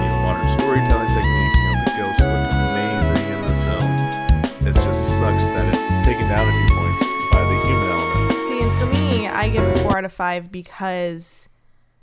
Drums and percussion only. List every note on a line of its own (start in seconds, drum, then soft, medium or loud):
0.11 closed hi-hat medium
0.26 closed hi-hat medium
0.43 closed hi-hat medium
0.59 snare loud
0.76 closed hi-hat medium
0.90 kick medium
0.90 closed hi-hat medium
1.08 snare soft
1.08 closed hi-hat medium
1.22 closed hi-hat medium
1.39 closed hi-hat medium
1.54 kick medium
1.54 closed hi-hat medium
1.71 closed hi-hat soft
1.87 snare loud
2.04 closed hi-hat medium
2.19 kick loud
2.19 closed hi-hat medium
2.36 closed hi-hat medium
2.51 closed hi-hat loud
2.68 closed hi-hat medium
2.83 closed hi-hat medium
3.00 closed hi-hat medium
3.15 snare loud
3.33 closed hi-hat medium
3.47 closed hi-hat medium
3.65 closed hi-hat soft
3.80 closed hi-hat medium
3.97 closed hi-hat medium
4.12 closed hi-hat medium
4.29 kick medium
4.29 closed hi-hat soft
4.44 snare loud
4.61 closed hi-hat soft
4.76 kick loud
4.76 closed hi-hat medium
4.93 closed hi-hat medium
5.08 closed hi-hat loud
5.25 closed hi-hat medium
5.40 closed hi-hat medium
5.58 closed hi-hat medium
5.73 snare loud
5.90 closed hi-hat medium
6.04 kick medium
6.04 closed hi-hat medium
6.22 closed hi-hat medium
6.37 closed hi-hat medium
6.54 closed hi-hat medium
6.68 kick loud
6.68 closed hi-hat medium
6.86 closed hi-hat soft
7.01 snare loud
7.19 snare soft
7.19 closed hi-hat medium
7.33 kick loud
7.33 closed hi-hat medium
7.51 closed hi-hat medium
7.65 closed hi-hat loud
7.82 closed hi-hat medium
7.98 snare soft
7.98 closed hi-hat medium
8.15 closed hi-hat medium
8.30 snare loud
8.47 closed hi-hat medium
8.61 open hi-hat medium
8.78 snare soft
8.78 closed hi-hat medium
8.94 snare medium
9.11 snare medium
9.75 snare medium
9.90 snare loud